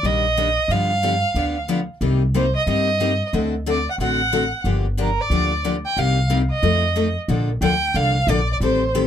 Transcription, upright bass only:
0.03 0.56 A#1 medium
0.68 1.21 G2 medium
1.34 1.87 D2 medium
2.01 2.54 C2 medium
2.67 3.19 G2 medium
3.33 3.86 D2 medium
3.98 4.51 A1 medium
4.64 5.17 G1 medium
5.30 5.83 D2 medium
5.97 6.49 C2 medium
6.63 7.15 F2 medium
7.28 7.55 A#1 medium
7.61 7.89 D2 medium
7.94 8.22 C2 medium
8.27 8.55 A#1 medium
8.60 9.07 A1 medium

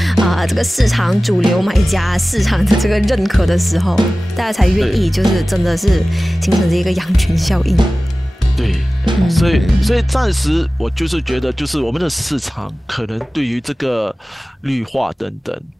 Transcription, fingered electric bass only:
0.00 0.65 F2 medium
0.80 1.60 A#2 medium
1.76 2.28 F1 medium
2.37 3.17 C2 medium
3.34 4.40 F2 medium
4.61 4.87 E1 medium
4.92 5.72 G1 medium
5.88 6.94 E2 medium
7.14 7.41 F1 medium
7.46 8.26 C2 medium
8.41 9.21 C2 medium
9.38 9.52 A#1 medium
9.53 9.67 C2 medium
9.69 13.69 C2 medium

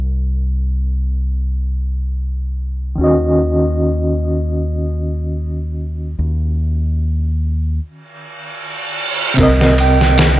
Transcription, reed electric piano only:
0.00 2.92 C3 medium
0.00 2.93 C4 medium
0.00 2.95 A#4 medium
0.00 2.96 D#5 medium
2.95 9.32 D#3 medium
2.95 9.34 C#4 medium
3.01 9.35 F#4 medium
3.01 9.37 D#5 medium
9.34 10.39 C3 medium
9.34 10.39 C4 medium
9.40 10.39 A#4 medium
9.40 10.39 D#5 medium

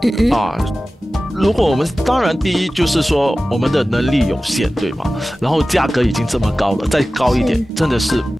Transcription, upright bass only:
0.19 0.29 F1 medium
0.47 muted upright bass stroke soft
0.59 0.72 G1 medium
1.15 1.37 G1 medium
1.43 1.55 F2 loud
1.58 1.68 D#2 medium
1.86 1.98 B1 medium
1.98 2.11 C2 loud
2.42 2.52 A#1 medium
2.70 muted upright bass stroke soft
2.83 2.95 C2 medium
3.39 3.61 G2 medium
3.66 3.88 G2 loud
3.94 4.06 C2 medium
4.21 4.34 C2 loud
4.64 4.74 A#1 medium
4.93 muted upright bass stroke soft
5.06 5.18 C2 medium
5.61 5.83 C2 medium
6.04 6.14 C3 medium
6.32 6.42 E1 medium
6.44 6.56 F1 loud
6.87 6.97 F1 medium
7.16 muted upright bass stroke soft
7.27 7.40 G1 medium
7.84 8.06 C2 medium
8.12 8.33 C2 medium

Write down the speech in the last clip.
啊，如果我们当然第一就是说我们的能力有限，对吗？然后价格已经这么高了，再高一点真的是